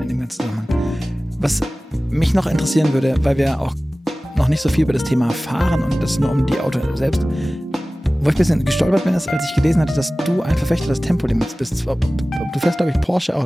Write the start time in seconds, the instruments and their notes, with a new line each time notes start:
Already playing: fretless electric bass C2
0.09 high conga, shaker
0.25 shaker
0.39 snare, closed hi-hat, shaker
0.57 shaker
0.69 tine electric piano G3 C4 D4 D#4, low conga, shaker
0.71 fretless electric bass A#1, tine electric piano F4, kick, shaker
0.87 shaker
1.00 closed hi-hat, high conga, shaker
1.18 shaker
1.31 shaker
1.48 fretless electric bass G#1, high conga, shaker
1.61 snare, closed hi-hat, shaker
1.79 shaker
1.91 fretless electric bass A#1, low conga, shaker
1.94 shaker
2.10 shaker
2.23 fretless electric bass C2, kick, closed hi-hat, shaker
2.40 high conga, shaker
2.52 tine electric piano G3 C4 D4 D#4 A#4, high conga, low conga, shaker
2.70 shaker
2.83 snare, closed hi-hat, shaker
3.01 shaker
3.13 low conga, shaker
3.15 fretless electric bass D2, kick, shaker
3.30 shaker
3.45 closed hi-hat, high conga, shaker
3.62 shaker
3.75 shaker
3.77 shaker
3.92 high conga, shaker
4.05 snare, closed hi-hat, shaker
4.24 tine electric piano G5, high conga, shaker
4.36 tine electric piano D#5, kick, low conga, shaker
4.38 shaker
4.54 tine electric piano C5, shaker
4.67 fretless electric bass C2, tine electric piano D#3 A#3 D4, kick, closed hi-hat, shaker
4.85 high conga, shaker
4.98 tine electric piano A#4, low conga, shaker
5.15 shaker
5.28 snare, closed hi-hat, shaker
5.46 shaker
5.59 low conga, shaker
5.60 fretless electric bass A#1, tine electric piano C5, kick, shaker
5.77 shaker
5.90 fretless electric bass A1, tine electric piano F3 G3 C#4, closed hi-hat, shaker
6.08 shaker
6.21 tine electric piano A4, shaker
6.38 fretless electric bass C2, high conga, shaker
6.51 tine electric piano C5, snare, closed hi-hat, shaker
6.69 high conga, shaker
6.82 fretless electric bass C2, tine electric piano A#4, low conga, shaker
6.83 shaker
7.00 shaker
7.07 tine electric piano G4
7.12 fretless electric bass D2, tine electric piano F3 G#3 C4 F4, kick, closed hi-hat, shaker
7.30 high conga, shaker
7.43 low conga, shaker
7.61 shaker
7.74 snare, closed hi-hat, shaker
7.92 shaker
8.04 fretless electric bass D2, kick, low conga, shaker
8.22 shaker
8.35 fretless electric bass G1, tine electric piano F3 B3 D4, closed hi-hat, shaker
8.52 shaker
8.65 tine electric piano D5, shaker
8.83 high conga, shaker
8.96 snare, closed hi-hat, shaker
9.14 high conga, shaker
9.27 tine electric piano F5, low conga, shaker
9.45 shaker
9.57 fretless electric bass C2, tine electric piano D3 D#3 A#3, kick, closed hi-hat, shaker
9.76 high conga, shaker
9.88 tine electric piano D#5, closed hi-hat, low conga, shaker
10.06 shaker
10.19 tine electric piano D5, snare, closed hi-hat, shaker
10.37 shaker
10.49 fretless electric bass A#1, tine electric piano C5, kick, low conga, shaker
10.67 shaker
10.79 tine electric piano D#3 A#3 D4 G4, closed hi-hat, shaker
10.98 shaker
11.11 shaker
11.28 fretless electric bass G#1, high conga, shaker
11.41 snare, closed hi-hat, shaker
11.60 high conga, shaker
11.71 fretless electric bass A#1, low conga, shaker
11.90 shaker
12.02 fretless electric bass C2, tine electric piano D#3 A#3 D4, kick, closed hi-hat, shaker
12.21 high conga, shaker
12.32 tine electric piano G5, low conga, shaker
12.51 shaker
12.63 tine electric piano F5, snare, closed hi-hat, shaker
12.82 shaker
12.94 fretless electric bass D2, kick, low conga, shaker